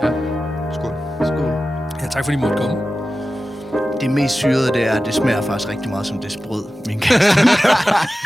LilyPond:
<<
  \new Staff \with { instrumentName = "Grand piano" } { \time 6/8 \key aes \major \tempo 4. = 44 << { f''16 r2 r8. | r2 <c'' f''>16 <bes' ees''>16 <g' c''>16 <ees' aes'>16~ | <ees' aes'>16 r2 r8. | } \\ { <ees' aes' c'' ees''>4 r8 <ees' g' bes' ees''>4 r8 | <ees' g' aes' ces'' c''>4 r8 <ees' g' aes' c''>8 r4 | <ees' g' aes' c''>2. | } >> }
  \new Staff \with { instrumentName = "Grand piano" } { \clef bass \time 6/8 \key aes \major <ees, ees>4. <ees, ees>4. | <aes,, aes,>2. | aes,,2. | }
>>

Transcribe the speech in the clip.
ja. Skål. Skål. Ja, tak fordi I måtte komme. Det mest syrede, det er, at det smager faktisk rigtig meget som det sprød, min.